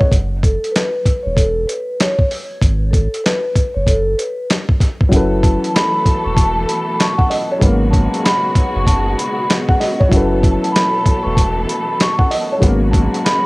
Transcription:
Already playing: D#5 F#5
0.00 C#5, kick
0.12 F#1, kick, closed hi-hat
0.43 A4, kick, closed hi-hat
0.64 closed hi-hat
0.72 B4, closed hi-hat
0.76 snare
1.06 kick, closed hi-hat
1.23 E1 C#5
1.35 E1 A4, kick, closed hi-hat
1.67 B4, closed hi-hat
2.00 C#5, snare, closed hi-hat
2.19 kick
2.31 open hi-hat
2.62 G#1, kick, closed hi-hat
2.91 A4, kick, closed hi-hat
3.14 closed hi-hat
3.24 B4, snare, closed hi-hat
3.56 kick, closed hi-hat
3.74 F#1 C#5
3.87 F#1 A4, kick, closed hi-hat
4.18 B4, closed hi-hat
4.50 snare, closed hi-hat
4.69 kick
4.80 kick, snare, closed hi-hat
5.01 kick
5.09 F#1 B2 E3 F#3 A3 C#4 E4 A4, kick, closed hi-hat
5.13 F#4 A4 B4
5.43 A5, kick, closed hi-hat
5.64 closed hi-hat
5.75 B5, snare, closed hi-hat
6.06 kick, closed hi-hat
6.24 E1 C#6
6.36 E1 A5, kick, closed hi-hat
6.69 B5, closed hi-hat
6.99 C#6, snare, closed hi-hat
7.18 F#5, kick
7.30 D#5, open hi-hat
7.51 C#5
7.58 G#1 G#2 C#3 F#3 G#3 B3 F#4, kick
7.62 A#3 C#4, closed hi-hat
7.91 A5, kick, closed hi-hat
8.14 closed hi-hat
8.24 B5, snare, closed hi-hat
8.56 kick, closed hi-hat
8.76 F#1 C#6
8.87 F#1 A5, kick, closed hi-hat
9.18 B5, closed hi-hat
9.50 snare, closed hi-hat
9.68 F#5, kick
9.80 D#5, snare, open hi-hat
9.99 C#5, kick
10.09 F#1 E3 F#3 A3 C#4 E4 A4, kick, closed hi-hat
10.13 F#4 A4 B4
10.43 A5, kick, closed hi-hat
10.64 closed hi-hat
10.72 B5, closed hi-hat
10.76 snare
11.06 kick, closed hi-hat
11.23 E1 C#6
11.35 E1 A5, kick, closed hi-hat
11.68 B5, closed hi-hat
12.00 C#6, snare, closed hi-hat
12.18 F#5, kick
12.31 D#5, open hi-hat
12.52 C#5
12.58 G#1 G#2 F#3 B3, kick
12.63 C#3 G#3 A#3 C#4 F#4, closed hi-hat
12.91 A5, kick, closed hi-hat
13.14 closed hi-hat
13.24 B5, snare, closed hi-hat

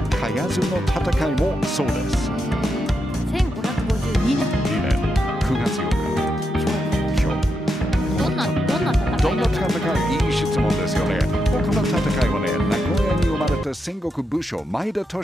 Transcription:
Already playing: D#3 C4 D4 G4
0.00 muted clean electric guitar stroke
0.10 G1 D3 G3 B3 G4 B4 D5, kick, closed hi-hat
0.37 muted clean electric guitar stroke, closed hi-hat
0.49 G2 G4 B4 D5
0.62 muted clean electric guitar stroke, muted slap bass stroke, snare, closed hi-hat
0.75 G2, muted clean electric guitar stroke
0.87 G4 B4 D5, kick, closed hi-hat
1.00 G1 G4 B4 D5
1.13 D4, muted clean electric guitar stroke, kick, closed hi-hat
1.25 muted clean electric guitar stroke
1.38 G1, kick, closed hi-hat
1.50 muted clean electric guitar stroke
1.63 D#4, muted clean electric guitar stroke, snare, closed hi-hat
1.76 muted clean electric guitar stroke
1.88 B1 D4, open hi-hat
2.01 muted clean electric guitar stroke
2.12 A#1 C3 D3 A#3 C4 D4 F4 C5 D5, kick, closed hi-hat
2.38 muted clean electric guitar stroke, closed hi-hat
2.51 A#1 F4 C5 D5
2.63 muted clean electric guitar stroke, snare, closed hi-hat
2.76 muted clean electric guitar stroke
2.89 C2 F4 C5 D5, kick, closed hi-hat
3.01 F4 C5 D5
3.14 A#1, muted clean electric guitar stroke, closed hi-hat
3.27 muted clean electric guitar stroke
3.39 kick, closed hi-hat
3.52 muted clean electric guitar stroke
3.64 F4 C5 D5, snare, closed hi-hat
3.77 A#1, muted clean electric guitar stroke
3.89 G1, muted clean electric guitar stroke, kick, open hi-hat
4.02 F#1 F4 C5 D5
4.14 F1 D#3 G#3 C4 F4 G#4 C5 D#5, kick, crash
4.40 D#4, muted clean electric guitar stroke, closed hi-hat
4.52 C2 G#4 C5 D#5
4.65 F4 G#4 C5 D#5, snare, closed hi-hat
4.78 F2, muted clean electric guitar stroke
4.90 muted clean electric guitar stroke, kick, closed hi-hat
5.03 G#1 G#4 C5 D#5
5.15 G4, muted clean electric guitar stroke, kick, closed hi-hat
5.28 G#4 C5 D#5
5.40 G#1 G#4 C5 D#5, kick, closed hi-hat
5.53 G#4, muted clean electric guitar stroke
5.66 muted clean electric guitar stroke, snare, closed hi-hat
5.78 G#4 C5 D#5
5.90 D#2 D#3 G3 A#3 G4 A#4, muted clean electric guitar stroke, kick, open hi-hat
6.04 muted clean electric guitar stroke
6.16 D#2 G4 A#4 D#5, closed hi-hat
6.29 muted clean electric guitar stroke
6.42 muted clean electric guitar stroke, closed hi-hat
6.54 D#2 G4 A#4 D#5
6.67 D#4, snare, closed hi-hat
6.80 muted clean electric guitar stroke
6.92 C2 G4 A#4 D#5, closed hi-hat
7.05 muted clean electric guitar stroke
7.17 C2, muted clean electric guitar stroke, kick, closed hi-hat
7.30 G4 A#4 D#5
7.43 kick, closed hi-hat
7.55 muted clean electric guitar stroke
7.68 snare, closed hi-hat
7.80 A#1, muted clean electric guitar stroke
7.92 B1 D#3 F#3 B3 D#4 F#4 B4 D#5, kick, open hi-hat
8.06 C2, muted clean electric guitar stroke
8.18 B1 F#4 B4 D#5, closed hi-hat
8.43 D#4, muted clean electric guitar stroke, closed hi-hat
8.56 F#2 F#4 B4 D#5
8.68 F4 F#4 B4 D#5, muted slap bass stroke, snare, closed hi-hat
8.81 B2, muted clean electric guitar stroke
8.94 muted clean electric guitar stroke, kick, closed hi-hat
9.06 B1 F#4 B4 D#5
9.19 F#4, muted clean electric guitar stroke, kick, closed hi-hat
9.31 F#4 B4 D#5
9.44 B1 F#4 B4 D#5, kick, closed hi-hat
9.56 G#4, muted clean electric guitar stroke
9.69 muted clean electric guitar stroke, snare, closed hi-hat
9.82 F#4 B4 D#5
9.94 A1 A#4, muted clean electric guitar stroke, open hi-hat
10.07 muted clean electric guitar stroke
10.19 G#1 C3 D#3 G#3 C4 D#4 G#4 C5 D#5, kick, closed hi-hat
10.32 muted clean electric guitar stroke
10.45 muted clean electric guitar stroke, closed hi-hat
10.57 G#1 G#4 C5 D#5
10.70 D#4, snare, closed hi-hat
10.83 muted clean electric guitar stroke
10.95 A#1 G#4 C5 D#5, closed hi-hat
11.08 muted clean electric guitar stroke
11.21 G#1, muted clean electric guitar stroke, kick, closed hi-hat
11.33 G#1 G#4 C5 D#5
11.46 D#3 G#3 C4 G#4 C5 D#5, kick, closed hi-hat
11.59 A#1, muted clean electric guitar stroke
11.71 G#1, snare
11.84 muted clean electric guitar stroke, snare
11.96 F#1 G#4 C5 D#5, snare
12.09 muted clean electric guitar stroke, snare
12.20 F1 D#3 F3 C4 D#4 F4 G#4 C5 D#5, kick, closed hi-hat
12.47 D5, muted clean electric guitar stroke, closed hi-hat
12.59 C2 G#4 C5 D#5
12.72 G#4 C5 D5 D#5, snare, closed hi-hat
12.84 F2, muted clean electric guitar stroke
12.97 C5, muted clean electric guitar stroke, kick, closed hi-hat
13.10 G#1 G#4 C5 D#5
13.22 C5, muted clean electric guitar stroke, kick, closed hi-hat
13.35 G#4 C5 D#5
13.47 G#1 G#4 C5 D#5, kick, closed hi-hat
13.60 muted clean electric guitar stroke

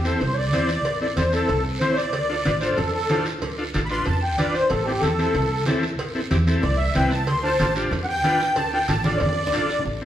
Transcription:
Already playing: E2
0.04 C4 E4 A4 C5, short guiro
0.20 C2 C5, cowbell, high conga, low conga, long guiro
0.33 C#5 D5
0.52 E2 C4 E4 C5, cowbell, high conga, short guiro
0.69 short guiro
0.85 A1, cowbell, high conga, long guiro
1.01 C4 E4 A4 D5
1.16 E2 C4 E4 A4 C5, cowbell, high conga, short guiro
1.32 C4 E4 A4, short guiro
1.49 C2, cowbell, high conga, low conga, long guiro
1.80 A1 C4 E4 C5, cowbell, high conga, short guiro
1.93 C#5
1.97 D5, short guiro
2.13 D2, cowbell, high conga, long guiro
2.29 D4 F4 A4
2.45 A1 D4 F4 B4, cowbell, high conga, short guiro
2.60 D4 F4 A4 C5, short guiro
2.77 F2 A4, cowbell, high conga, low conga, long guiro
2.93 A4
3.09 A1 D4 F4 C5, cowbell, high conga, low timbale, short guiro
3.25 short guiro
3.42 D2, cowbell, high conga, low conga, long guiro
3.58 D4 F4 A4
3.74 A1 D4 F4 A4, cowbell, high conga, short guiro
3.86 B5, short guiro
3.90 D4 F4 B4 C6
4.06 F2 A5, cowbell, high conga, low conga, long guiro
4.22 G5
4.38 A1 D4 F4 B4 D5, cowbell, high conga, short guiro
4.54 C5, short guiro
4.70 A1 A4, cowbell, high conga, long guiro
4.86 C4 E4 G4 A4
5.01 E2 C4 E4 A4, cowbell, high conga, short guiro
5.19 C4 E4 A4, short guiro
5.34 C2, cowbell, high conga, low conga, long guiro
5.66 E2 C4 E4 A4, cowbell, high conga, low timbale, short guiro
5.83 short guiro
5.99 A1, cowbell, high conga, long guiro
6.15 C4 E4 A4
6.31 E2 C4 E4 G4, cowbell, high conga, short guiro
6.47 C4 E4 A4, short guiro
6.62 C2 D5, cowbell, high conga, low conga, long guiro
6.78 E5
6.95 C2 C4 E4 B4 G5, cowbell, high conga, short guiro
7.11 A5, short guiro
7.27 D2 C6, cowbell, high conga, long guiro
7.43 D4 F4 A4 C5 A5
7.59 A1 D4 F4 A4, cowbell, high conga, short guiro
7.76 D4 F4 G4, short guiro
7.91 F2, cowbell, high conga, low conga, long guiro
8.04 F#5
8.09 G5
8.24 A1 D4 F4 B4, cowbell, high conga, short guiro
8.40 short guiro
8.56 D2 A5, cowbell, high conga, low conga, long guiro
8.73 D4 F4 A4 G5
8.88 A1 D4 F4 A4 A5, cowbell, high conga, short guiro
9.04 D4 F4 A4 D5, high conga, short guiro
9.17 C#5, cowbell
9.21 F2 D5, long guiro
9.26 high conga
9.47 low conga
9.53 A1 D4 F4 A4, cowbell, short guiro
9.58 low conga
9.69 short guiro
9.79 low conga
9.85 A1, high conga, long guiro
10.01 C4

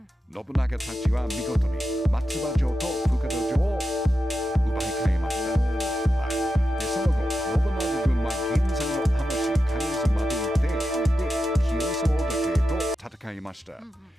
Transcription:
0.55 E4, kick
0.67 A4
0.80 open hi-hat
0.86 D5
1.05 kick
1.30 open hi-hat
1.55 kick
1.80 open hi-hat
2.05 kick
2.13 G5
2.30 open hi-hat
2.55 kick
2.80 open hi-hat
3.05 kick
3.30 open hi-hat
3.55 kick
3.80 open hi-hat
4.05 kick
4.30 open hi-hat
4.55 kick
4.80 open hi-hat
5.05 kick
5.30 open hi-hat
5.55 kick
5.80 open hi-hat
6.05 kick
6.30 open hi-hat
6.55 kick
6.80 open hi-hat
7.05 kick
7.30 open hi-hat
7.55 kick
7.80 open hi-hat
8.05 kick
8.30 open hi-hat
8.55 kick, closed hi-hat
8.69 closed hi-hat
8.80 open hi-hat
8.94 closed hi-hat
9.05 kick, closed hi-hat
9.19 closed hi-hat
9.30 open hi-hat
9.44 closed hi-hat
9.55 kick, closed hi-hat
9.69 closed hi-hat
9.80 open hi-hat
9.94 closed hi-hat
10.05 kick, closed hi-hat
10.12 E5
10.19 closed hi-hat
10.30 open hi-hat
10.44 closed hi-hat
10.55 kick, closed hi-hat
10.69 closed hi-hat
10.80 open hi-hat
10.94 closed hi-hat
11.05 kick, closed hi-hat
11.19 closed hi-hat
11.30 open hi-hat
11.44 closed hi-hat
11.55 kick, closed hi-hat
11.69 closed hi-hat
11.80 open hi-hat
11.94 closed hi-hat
12.05 kick, closed hi-hat
12.19 closed hi-hat
12.30 open hi-hat
12.44 closed hi-hat
12.55 kick, closed hi-hat
12.69 closed hi-hat
12.80 open hi-hat

